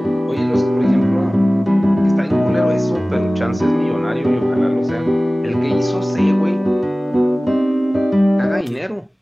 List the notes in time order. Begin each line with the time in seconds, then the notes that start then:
Already playing: E3
0.04 B3 D4 G4
0.36 B2
0.53 B3 D4 G4
0.83 G3 C4 E4
1.01 A2
1.33 G3 C4 E4
1.66 E3 G3 C4 E4
1.83 G3 C4 E4
1.97 G3 C4 E4
2.30 B2 F#3 A3 D#4
2.47 F#3 A3 D#4
2.95 F#2
3.12 F#3 A3 D#4
3.60 E3 B3 D4 G4
4.24 B2 B3 D4 G4
4.41 B3 D4 G4
4.55 B3 D4 G4
4.89 E3
5.06 B3 D4 G4
5.54 B2
5.70 B3 D4 G4
6.17 G3 B3 D4 F#4
6.65 B3 D4 F#4
6.82 D3
7.13 B3 D4 F#4
7.46 C4 D#4 G4 D5
7.94 D#4 G4 D5
8.12 G3
8.43 D#4 G4 D5